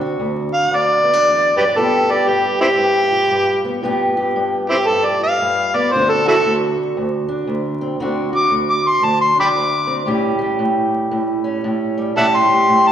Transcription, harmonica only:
0.54 0.77 F5 loud
0.75 1.55 D5 medium
1.57 1.64 G4 medium
1.57 1.64 B4 medium
1.57 1.80 D5 medium
1.78 2.13 A4 medium
2.11 2.30 D5 medium
2.29 2.59 G4 medium
2.61 2.67 C4 medium
2.61 2.68 E4 medium
2.61 3.61 G4 loud
4.70 4.77 C4 medium
4.70 4.76 E4 medium
4.70 4.88 G4 loud
4.87 5.07 A4 medium
5.05 5.22 D5 medium
5.23 5.77 F5 loud
5.76 5.94 D5 medium
5.93 6.11 C5 medium
6.09 6.26 A4 medium
6.28 6.36 E4 medium
6.28 6.36 F#4 medium
6.28 6.54 A4 loud
8.36 8.52 D6 loud
8.70 8.89 D6 medium
8.88 9.06 C6 medium
9.04 9.21 A5 loud
9.21 9.38 C6 medium
9.40 9.49 G5 medium
9.40 9.48 B5 medium
9.40 10.06 D6 medium
12.17 12.26 E5 medium
12.17 12.26 F#5 medium
12.17 12.38 A5 loud
12.36 12.89 C6 medium
12.87 12.91 A5 loud

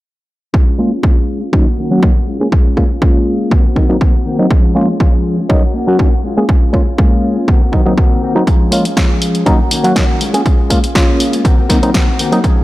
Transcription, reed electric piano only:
0.78 0.91 G#3 medium
0.78 0.91 A#3 medium
0.78 0.91 C#4 medium
0.78 0.91 F4 medium
1.03 1.15 G#3 medium
1.03 1.15 A#3 medium
1.03 1.15 C#4 medium
1.03 1.16 F4 medium
1.53 1.65 F#3 medium
1.53 1.65 A#3 medium
1.53 1.65 C#4 medium
1.53 1.65 D#4 loud
1.91 2.00 F#3 medium
1.91 2.00 A#3 medium
1.91 2.00 C#4 medium
1.91 2.00 F#4 medium
2.02 2.10 F#3 medium
2.02 2.10 A#3 medium
2.02 2.10 C#4 medium
2.02 2.10 D#4 medium
2.40 2.47 G#3 medium
2.40 2.47 A#3 medium
2.40 2.47 C#4 medium
2.40 2.47 G#4 medium
2.77 2.84 G#3 medium
2.77 2.85 A#3 medium
2.77 2.85 C#4 medium
2.77 2.85 F4 medium
3.01 3.50 G#3 medium
3.01 3.50 A#3 medium
3.01 3.50 C#4 medium
3.01 3.50 F4 medium
3.76 3.83 F#3 medium
3.76 3.84 A#3 medium
3.76 3.84 C4 medium
3.76 3.84 D#4 medium
3.89 3.96 F#3 medium
3.89 3.96 A#3 medium
3.89 3.96 C4 medium
3.89 3.96 D#4 medium
4.39 4.45 F#3 medium
4.39 4.46 A#3 medium
4.39 4.46 C4 medium
4.39 4.46 D#4 medium
4.75 4.87 G#3 medium
4.75 4.87 A#3 medium
4.75 4.88 C#4 medium
4.75 4.88 F4 medium
5.00 5.12 G#3 medium
5.00 5.12 A#3 medium
5.00 5.12 C#4 medium
5.00 5.12 F4 medium
5.49 5.62 F#3 medium
5.49 5.62 A#3 medium
5.49 5.62 C#4 medium
5.49 5.62 D#4 loud
5.87 5.96 F#3 medium
5.87 5.96 A#3 medium
5.87 5.97 C#4 medium
5.87 5.97 F#4 medium
5.99 6.07 F#3 medium
5.99 6.07 A#3 medium
5.99 6.07 C#4 medium
5.99 6.07 D#4 medium
6.37 6.44 G#3 medium
6.37 6.44 A#3 medium
6.37 6.44 C#4 medium
6.37 6.44 G#4 medium
6.73 6.81 G#3 medium
6.73 6.81 A#3 medium
6.73 6.81 C#4 medium
6.73 6.81 F4 medium
6.98 7.46 G#3 medium
6.98 7.47 A#3 medium
6.98 7.47 C#4 medium
6.98 7.47 F4 medium
7.72 7.80 F#3 medium
7.72 7.80 A#3 medium
7.72 7.80 C4 medium
7.72 7.80 D#4 medium
7.86 7.92 F#3 medium
7.86 7.93 A#3 medium
7.86 7.93 C4 medium
7.86 7.93 D#4 medium
8.35 8.42 F#3 medium
8.35 8.42 A#3 medium
8.35 8.42 C4 medium
8.35 8.42 D#4 medium
8.71 8.84 G#3 medium
8.71 8.84 A#3 medium
8.71 8.84 C#4 medium
8.71 8.84 F4 medium
8.96 9.09 G#3 medium
8.96 9.09 A#3 medium
8.96 9.09 C#4 medium
8.96 9.09 F4 medium
9.46 9.58 F#3 medium
9.46 9.58 A#3 medium
9.46 9.58 C#4 medium
9.46 9.59 D#4 loud
9.84 9.93 F#3 medium
9.84 9.93 A#3 medium
9.84 9.93 C#4 medium
9.84 9.93 F#4 medium
9.95 10.03 F#3 medium
9.95 10.03 A#3 medium
9.95 10.03 C#4 medium
9.95 10.04 D#4 medium
10.33 10.40 G#3 medium
10.33 10.41 A#3 medium
10.33 10.41 C#4 medium
10.33 10.41 G#4 medium
10.70 10.78 G#3 medium
10.70 10.78 A#3 medium
10.70 10.78 C#4 medium
10.70 10.78 F4 medium
10.95 11.43 G#3 medium
10.95 11.44 A#3 medium
10.95 11.44 C#4 medium
10.95 11.44 F4 medium
11.69 11.77 F#3 medium
11.69 11.77 A#3 medium
11.69 11.77 C4 medium
11.69 11.77 D#4 medium
11.82 11.89 F#3 medium
11.82 11.89 A#3 medium
11.82 11.89 C4 medium
11.82 11.90 D#4 medium
12.32 12.39 F#3 medium
12.32 12.39 A#3 medium
12.32 12.39 C4 medium
12.32 12.39 D#4 medium

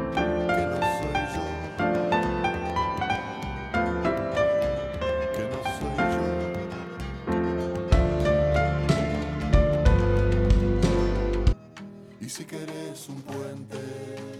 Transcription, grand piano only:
0.00 0.20 E3 medium
0.00 0.18 A3 soft
0.00 0.21 C4 medium
0.00 0.20 E5 medium
0.17 1.78 F3 medium
0.17 1.79 A3 soft
0.17 1.79 D4 medium
0.17 0.51 G5 medium
0.49 0.83 F5 medium
0.82 1.16 A5 loud
1.15 1.81 G5 loud
1.79 2.09 F3 soft
1.79 2.09 A3 soft
1.79 2.09 D4 soft
1.79 2.13 F5 medium
2.12 3.05 F3 medium
2.12 3.05 A3 medium
2.12 3.05 B3 medium
2.12 2.45 A5 loud
2.44 2.77 G5 loud
2.76 2.82 B5 loud
3.01 3.08 F#5 medium
3.10 3.76 G5 loud
3.74 4.03 F3 soft
3.74 4.03 A3 soft
3.74 4.03 B3 soft
3.74 4.07 F5 medium
4.05 4.48 E3 medium
4.05 4.48 G3 medium
4.05 4.49 C4 medium
4.05 4.35 E5 loud
4.37 5.04 D5 loud
5.01 5.68 C5 medium
5.65 5.73 G5 medium
5.98 6.41 F3 medium
5.98 6.42 A3 medium
5.98 6.42 C4 medium
5.98 7.24 F5 medium
7.27 7.56 F3 medium
7.27 7.57 A3 soft
7.27 7.57 C4 soft
7.91 8.35 F3 medium
7.91 8.35 A3 medium
7.91 8.35 D4 medium
7.91 8.26 E5 loud
8.25 8.55 D5 loud
8.56 8.90 F5 loud
8.89 9.55 E5 medium
9.53 9.86 D5 medium
9.85 10.78 F3 medium
9.85 10.79 A3 medium
9.85 10.79 B3 medium
9.85 11.42 B4 medium
10.83 11.12 F3 medium
10.83 11.12 A3 soft
10.83 11.12 B3 soft

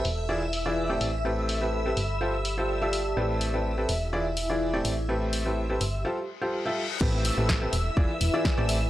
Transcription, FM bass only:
0.05 0.99 E1 medium
1.01 1.95 A1 medium
1.97 3.15 G1 medium
3.17 3.87 A1 medium
3.89 4.83 E1 medium
4.85 5.79 A1 medium
5.81 6.05 G1 medium
7.01 7.31 A1 loud
7.38 7.67 A1 medium
7.73 7.90 E1 medium
7.97 8.06 E1 medium
8.21 8.30 E1 loud
8.58 8.87 A1 medium

